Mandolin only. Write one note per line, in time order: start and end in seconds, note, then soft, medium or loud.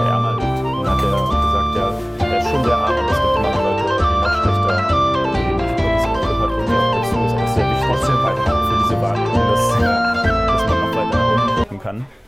2.20 2.46 F4 medium
2.44 2.53 A4 medium
2.54 2.63 C5 medium
2.64 2.86 D5 medium
2.87 2.97 C5 medium
2.97 3.07 A#4 medium
3.08 3.41 C5 medium
3.44 3.54 G4 medium
3.53 3.77 A4 medium
3.78 3.87 A#4 medium
3.87 3.98 C5 medium
3.98 4.22 D5 medium
4.23 4.32 F5 medium
4.33 4.43 E5 medium
4.43 4.69 D5 medium
4.69 4.78 F5 medium
4.78 4.88 E5 medium
4.89 5.12 D5 loud
5.13 5.24 C5 medium
5.24 5.34 A4 medium
5.35 5.57 G4 medium
5.59 5.77 F4 medium
5.78 6.01 E4 medium
6.04 6.13 A4 medium
6.14 6.22 C5 medium
6.23 6.46 D5 medium
6.49 6.58 C5 medium
6.59 6.68 A#4 medium
6.70 6.92 C5 medium
6.94 7.03 A4 medium
7.03 7.12 G4 medium
7.14 7.38 A4 medium
7.38 7.56 G4 medium
7.59 7.83 G4 medium
7.82 7.92 A#4 medium
7.93 8.02 C5 medium
8.03 8.36 D5 medium
8.36 8.46 C5 medium
8.46 9.11 D5 medium
9.16 9.26 G4 medium
9.26 9.34 A4 medium
9.35 9.67 C5 medium
9.69 9.80 D5 medium
9.80 10.13 F5 medium
10.14 10.23 F5 medium
10.24 10.47 E5 medium
10.48 10.57 D5 medium
10.58 10.68 C5 medium
10.69 10.92 C5 medium
10.93 11.12 A4 medium
11.12 11.36 C5 loud
11.38 11.47 D5 medium
11.48 11.57 C5 medium
11.57 11.64 A#4 medium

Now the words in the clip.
der ärmer lebt. Und dann hat er gesagt, ja, er ist schon sehr arm, aber es gibt immer noch Leute, die noch schlechter äh, leben. Ich glaube, das gehört irgendwie auch dazu, ist auch sehr du wichtig für diese guckst. Wahrnehmung, dass, Ja. dass man noch weiter nach unten gucken kann.